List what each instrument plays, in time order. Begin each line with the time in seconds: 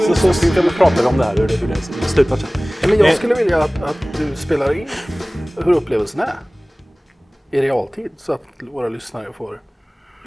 Already playing: tonewheel organ G#3 A#3 D#4 G4 G#4, string section A#4 D#5 G5 A#5
0.16 fingered electric bass F1, kick, snare, crash
0.42 fingered electric bass F1, tonewheel organ G#3 A#3 D#4 G4, kick, crash
0.69 tonewheel organ F3, muted fingered electric bass stroke, closed hi-hat
0.84 fingered electric bass F2, tonewheel organ G#3 A#3 D#4 G4, snare
0.96 snare, closed hi-hat, tambourine
1.10 fingered electric bass D#2, tonewheel organ G#3 A#3 D#4 G4
1.22 tonewheel organ F3, closed hi-hat
1.37 fingered electric bass C2, tonewheel organ G#3 A#3 D#4 G4, kick
1.49 fingered electric bass A#1, closed hi-hat
1.63 tonewheel organ G#3 A#3 D#4 G4
1.75 tonewheel organ F3, kick, snare, closed hi-hat
1.89 tonewheel organ G#3 A#3 D#4 G4, snare
2.01 fingered electric bass F1, tonewheel organ D#4 G4, snare, closed hi-hat, tambourine
2.16 tonewheel organ F3, kick, snare
2.28 fingered electric bass G#1, tonewheel organ D#4 G4, open hi-hat
2.44 snare
2.54 fingered electric bass F1, tonewheel organ G#3 A#3 D#4 G4, kick, closed hi-hat
2.70 snare
2.81 tonewheel organ F3, muted fingered electric bass stroke, closed hi-hat
2.96 fingered electric bass F2, tonewheel organ G#3 A#3 D#4 G4
3.07 snare, closed hi-hat, tambourine
3.22 tonewheel organ G#3 A#3 D#4 G4
3.34 tonewheel organ F3, muted fingered electric bass stroke, closed hi-hat
3.49 fingered electric bass D#2, tonewheel organ G#3 A#3 D#4 G4, kick, snare
3.61 fingered electric bass C2, closed hi-hat
3.75 tonewheel organ G#3 A#3 D#4 G4, kick
3.87 tonewheel organ F3, snare, closed hi-hat
4.01 tonewheel organ G#3 A#3 D#4 G4, kick
4.13 fingered electric bass A#1, tonewheel organ D#4 G4, snare, closed hi-hat, tambourine
4.28 tonewheel organ F3
4.39 fingered electric bass F1, tonewheel organ D#4 G4, open hi-hat
4.66 fingered electric bass F1, tonewheel organ G#3 A#3 D#4 G4, kick, closed hi-hat
4.93 tonewheel organ F3, muted fingered electric bass stroke, closed hi-hat
5.07 fingered electric bass F2, tonewheel organ G#3 A#3 D#4 G4, snare
5.19 snare, closed hi-hat, tambourine
5.34 fingered electric bass D#2, tonewheel organ G#3 A#3 D#4 G4
5.46 tonewheel organ F3, closed hi-hat
5.61 fingered electric bass C2, tonewheel organ G#3 A#3 D#4 G4, kick
5.73 fingered electric bass A#1, closed hi-hat
5.87 tonewheel organ G#3 A#3 D#4 G4
5.99 tonewheel organ F3, kick, snare, closed hi-hat
6.13 tonewheel organ G#3 A#3 D#4 G4, snare
6.25 fingered electric bass F1, tonewheel organ D#4 G4, snare, closed hi-hat, tambourine
6.40 tonewheel organ F3, kick, snare
6.52 fingered electric bass G#1, tonewheel organ D#4 G4, open hi-hat
6.68 snare
6.78 fingered electric bass F1, tonewheel organ G#3 A#3 D#4 G4, kick, closed hi-hat
6.95 snare
7.05 tonewheel organ F3, muted fingered electric bass stroke, closed hi-hat
7.20 fingered electric bass F2, tonewheel organ G#3 A#3 D#4 G4
7.32 snare, closed hi-hat, tambourine
7.46 fingered electric bass D#2, tonewheel organ G#3 A#3 D#4 G4
7.58 tonewheel organ F3, snare, closed hi-hat
7.73 fingered electric bass C2, tonewheel organ G#3 A#3 D#4 G4, kick, snare
7.85 fingered electric bass A#1, closed hi-hat
8.00 tonewheel organ G#3 A#3 D#4 G4, kick
8.12 tonewheel organ F3, snare, closed hi-hat
8.27 tonewheel organ G#3 A#3 D#4 G4, kick
8.38 fingered electric bass F1, tonewheel organ D#4 G4, snare, closed hi-hat, tambourine
8.54 tonewheel organ F3, kick
8.65 fingered electric bass G#1, tonewheel organ D#4 G4, open hi-hat